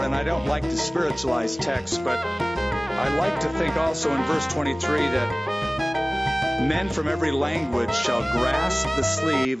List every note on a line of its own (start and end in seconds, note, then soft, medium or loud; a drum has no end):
0.00 0.43 C2 medium
0.00 0.25 G#3 medium
0.00 0.25 G#4 medium
0.00 0.25 C5 medium
0.14 cowbell loud
0.14 high conga soft
0.14 low conga medium
0.14 low agogo medium
0.14 long guiro medium
0.14 claves medium
0.30 0.57 G#3 medium
0.30 0.58 G#4 medium
0.30 0.57 C5 medium
0.30 high conga soft
0.30 low agogo medium
0.45 1.21 C2 medium
0.45 cowbell medium
0.45 high conga medium
0.45 low timbale medium
0.45 short guiro medium
0.62 0.76 E3 medium
0.62 0.77 E4 loud
0.62 0.77 E5 medium
0.62 cowbell medium
0.62 high conga medium
0.62 low agogo medium
0.62 short guiro medium
0.78 0.93 E3 medium
0.78 0.93 E4 medium
0.78 0.93 E5 medium
0.78 cowbell loud
0.78 high conga soft
0.78 low agogo loud
0.78 long guiro medium
0.78 claves medium
0.94 1.22 G3 medium
0.94 1.22 G4 medium
0.94 1.22 A#4 medium
0.94 high conga soft
1.10 cowbell medium
1.10 high conga loud
1.10 low agogo loud
1.10 short guiro medium
1.10 claves medium
1.26 1.71 E2 medium
1.26 1.54 E3 loud
1.26 1.54 E4 medium
1.26 1.54 E5 loud
1.26 low agogo medium
1.26 short guiro medium
1.43 cowbell loud
1.43 high conga soft
1.43 long guiro medium
1.59 1.86 G3 medium
1.59 1.86 G4 medium
1.59 1.86 A#4 medium
1.59 high conga medium
1.59 low agogo medium
1.59 claves medium
1.75 2.50 F2 medium
1.75 cowbell medium
1.75 low conga medium
1.75 low agogo medium
1.75 short guiro medium
1.91 2.05 F3 medium
1.91 2.05 F4 medium
1.91 2.05 F5 loud
1.91 low conga medium
1.91 short guiro medium
2.07 2.25 F5 medium
2.07 cowbell loud
2.07 high conga soft
2.07 low agogo loud
2.07 long guiro medium
2.07 claves medium
2.24 2.37 G#3 medium
2.24 2.37 G#4 medium
2.24 2.39 C5 medium
2.24 2.37 C5 medium
2.24 high conga soft
2.40 2.53 F3 medium
2.40 2.54 F4 medium
2.40 2.55 A#4 medium
2.40 2.54 F5 medium
2.40 cowbell medium
2.40 high conga loud
2.40 low agogo medium
2.40 short guiro medium
2.55 3.01 C2 medium
2.55 2.83 G#3 medium
2.55 2.83 G#4 medium
2.55 2.73 C5 medium
2.55 2.83 C5 medium
2.55 cowbell medium
2.55 low agogo medium
2.55 short guiro medium
2.72 2.89 G#4 medium
2.72 cowbell loud
2.72 high conga soft
2.72 low conga medium
2.72 low agogo loud
2.72 long guiro medium
2.72 claves medium
2.88 3.15 G#3 medium
2.88 3.04 F4 medium
2.88 3.15 G#4 medium
2.88 3.16 C5 medium
2.88 high conga soft
2.88 low agogo medium
3.03 3.79 C2 medium
3.03 3.20 G#4 loud
3.03 cowbell medium
3.03 high conga medium
3.03 low timbale medium
3.03 short guiro medium
3.20 3.34 E3 loud
3.20 3.38 D#4 medium
3.20 3.34 E4 loud
3.20 3.35 E5 loud
3.20 cowbell medium
3.20 high conga medium
3.20 low agogo medium
3.20 short guiro medium
3.36 3.51 E3 medium
3.36 3.52 C4 medium
3.36 3.51 E4 medium
3.36 3.51 E5 medium
3.36 cowbell loud
3.36 high conga soft
3.36 low agogo loud
3.36 long guiro medium
3.36 claves medium
3.52 3.80 G3 medium
3.52 3.71 E4 medium
3.52 3.80 G4 medium
3.52 3.81 A#4 medium
3.52 high conga soft
3.68 3.85 A#3 medium
3.68 cowbell medium
3.68 high conga medium
3.68 low agogo medium
3.68 short guiro medium
3.68 claves medium
3.85 4.30 E2 medium
3.85 4.12 E3 loud
3.85 4.12 E4 medium
3.85 4.12 E5 loud
3.85 low agogo medium
3.85 short guiro medium
4.01 4.20 A#3 medium
4.01 cowbell loud
4.01 high conga soft
4.01 long guiro medium
4.17 4.44 G3 medium
4.17 4.49 C4 loud
4.17 4.44 G4 medium
4.17 4.44 A#4 medium
4.17 high conga soft
4.17 low agogo loud
4.17 claves medium
4.33 5.08 F2 medium
4.33 cowbell medium
4.33 high conga medium
4.33 low timbale medium
4.33 low agogo medium
4.33 short guiro medium
4.49 4.77 F3 loud
4.49 4.77 F4 medium
4.49 4.77 F5 medium
4.49 high conga medium
4.49 short guiro medium
4.65 cowbell loud
4.65 high conga soft
4.65 low agogo loud
4.65 long guiro medium
4.65 claves medium
4.82 4.95 G#3 medium
4.82 4.98 F4 loud
4.82 4.96 G#4 medium
4.82 4.96 C5 medium
4.82 high conga soft
4.97 5.12 F3 medium
4.97 5.12 F4 medium
4.97 5.29 A#4 medium
4.97 5.12 F5 loud
4.97 cowbell medium
4.97 high conga loud
4.97 low agogo medium
4.97 short guiro medium
5.13 5.59 G#2 medium
5.13 5.41 G#3 medium
5.13 5.41 G#4 medium
5.13 5.41 C5 medium
5.13 cowbell medium
5.13 low agogo medium
5.13 short guiro medium
5.30 5.49 C5 medium
5.30 cowbell loud
5.30 high conga soft
5.30 low conga medium
5.30 low agogo loud
5.30 long guiro medium
5.30 claves medium
5.46 5.73 G#3 medium
5.46 5.73 G#4 medium
5.46 5.73 C5 medium
5.46 5.78 D#5 loud
5.46 high conga soft
5.46 low agogo medium
5.62 6.37 C2 medium
5.62 cowbell medium
5.62 high conga medium
5.62 low timbale medium
5.62 short guiro medium
5.78 5.92 E3 medium
5.78 5.92 E4 loud
5.78 5.92 E5 loud
5.78 5.94 G#5 medium
5.78 cowbell medium
5.78 high conga medium
5.78 low agogo medium
5.78 short guiro medium
5.94 6.08 E3 medium
5.94 6.08 E4 medium
5.94 6.08 E5 medium
5.94 6.89 G5 loud
5.94 cowbell loud
5.94 high conga soft
5.94 low agogo loud
5.94 long guiro medium
5.94 claves medium
6.10 6.37 G3 medium
6.10 6.38 G4 medium
6.10 6.38 A#4 medium
6.10 high conga soft
6.26 cowbell medium
6.26 high conga loud
6.26 low agogo medium
6.26 short guiro medium
6.26 claves medium
6.42 6.87 C2 medium
6.42 6.70 E3 medium
6.42 6.70 E4 medium
6.42 6.70 E5 medium
6.42 high conga medium
6.42 low agogo medium
6.42 short guiro medium
6.58 cowbell loud
6.58 long guiro medium
6.74 7.02 G3 medium
6.74 7.02 G4 medium
6.74 7.02 A#4 medium
6.74 low conga loud
6.74 low agogo loud
6.74 claves medium
6.91 7.66 F2 medium
6.91 cowbell medium
6.91 low conga medium
6.91 low agogo medium
6.91 short guiro medium
7.07 7.34 F3 medium
7.07 7.34 F4 loud
7.07 7.34 F5 medium
7.07 low conga medium
7.07 short guiro medium
7.23 cowbell loud
7.23 high conga soft
7.23 low agogo loud
7.23 long guiro medium
7.23 claves medium
7.39 7.53 G#3 medium
7.39 7.53 G#4 medium
7.39 7.54 C5 medium
7.39 high conga soft
7.55 7.69 F3 medium
7.55 7.70 F4 medium
7.55 7.70 F5 medium
7.55 cowbell medium
7.55 high conga medium
7.55 low agogo medium
7.55 short guiro medium
7.71 8.17 F2 medium
7.71 7.99 G#3 medium
7.71 7.99 G#4 medium
7.71 7.99 C5 medium
7.71 cowbell medium
7.71 low agogo medium
7.71 short guiro medium
7.88 8.04 F5 loud
7.88 cowbell loud
7.88 high conga soft
7.88 low conga medium
7.88 low agogo loud
7.88 long guiro medium
7.88 claves medium
8.04 8.31 G#3 medium
8.04 8.31 G#4 medium
8.04 8.31 C5 medium
8.04 8.20 D#5 loud
8.04 high conga soft
8.04 low agogo medium
8.20 8.95 C2 medium
8.20 8.39 F5 loud
8.20 cowbell medium
8.20 high conga medium
8.20 short guiro medium
8.36 8.50 E3 medium
8.36 8.50 E4 loud
8.36 8.52 D#5 loud
8.36 8.50 E5 loud
8.36 cowbell medium
8.36 high conga medium
8.36 low agogo medium
8.36 short guiro medium
8.52 8.66 E3 medium
8.52 8.66 E4 medium
8.52 8.68 E5 loud
8.52 8.66 E5 medium
8.52 cowbell loud
8.52 high conga soft
8.52 low agogo loud
8.52 long guiro medium
8.52 claves medium
8.68 8.95 G3 medium
8.68 8.95 G4 medium
8.68 8.96 A#4 medium
8.68 8.85 E5 loud
8.68 high conga soft
8.84 9.01 E5 loud
8.84 cowbell medium
8.84 high conga loud
8.84 low agogo loud
8.84 short guiro medium
8.84 claves medium
9.01 9.45 G2 medium
9.01 9.28 E3 loud
9.01 9.28 E4 loud
9.01 9.28 E5 loud
9.01 9.17 E5 medium
9.01 low agogo medium
9.01 short guiro medium
9.17 9.45 E5 loud
9.17 cowbell loud
9.17 high conga soft
9.17 long guiro medium
9.33 9.45 G3 medium
9.33 9.45 G4 medium
9.33 9.45 A#4 medium
9.33 high conga soft
9.33 low agogo loud
9.33 claves medium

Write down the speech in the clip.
and I don't like to spiritualize texts, but I like to think also in verse 23 that men from every language shall grasp the sleeve